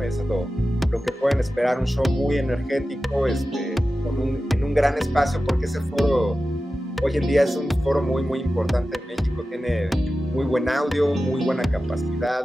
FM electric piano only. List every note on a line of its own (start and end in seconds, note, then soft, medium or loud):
0.00 2.07 F#3 medium
0.00 2.07 A#3 medium
0.00 2.05 C4 medium
0.00 2.07 F4 medium
0.00 2.07 G#4 medium
2.04 3.13 G#3 medium
2.04 3.13 C4 medium
2.04 3.14 C#4 medium
2.04 3.14 F4 medium
3.28 3.49 G#3 medium
3.28 3.50 C4 medium
3.28 3.50 C#4 medium
3.28 3.51 F4 medium
3.52 5.00 G#3 medium
3.52 5.00 C4 medium
3.52 5.00 C#4 medium
3.52 5.01 G#4 medium
5.00 5.87 G3 medium
5.00 5.87 B3 medium
5.00 5.87 C#4 medium
5.00 5.88 F#4 medium
5.98 7.06 F#3 medium
5.98 7.07 A#3 medium
5.98 7.07 C4 medium
5.98 7.08 F4 medium
7.21 7.43 F#3 medium
7.21 7.43 A#3 medium
7.21 7.44 C4 medium
7.21 7.44 F4 medium
7.45 9.19 A#3 medium
7.45 9.20 C4 medium
7.45 9.20 F4 medium
7.45 9.19 F#4 medium
9.91 11.00 F#3 medium
9.91 11.00 A#3 medium
9.91 11.01 C4 medium
9.91 11.01 D#4 loud
11.14 11.36 F#3 medium
11.14 11.37 A#3 medium
11.14 11.37 C4 medium
11.14 11.37 G#4 medium
11.39 12.27 F#3 medium
11.39 12.27 A#3 medium
11.39 12.27 C4 medium
11.39 12.27 F4 medium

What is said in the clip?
Eso es lo, lo que pueden esperar, un show muy energético, este, con un, en un gran espacio, porque ese foro hoy en día es un foro muy, muy importante en México, tiene muy buen audio, muy buena capacidad,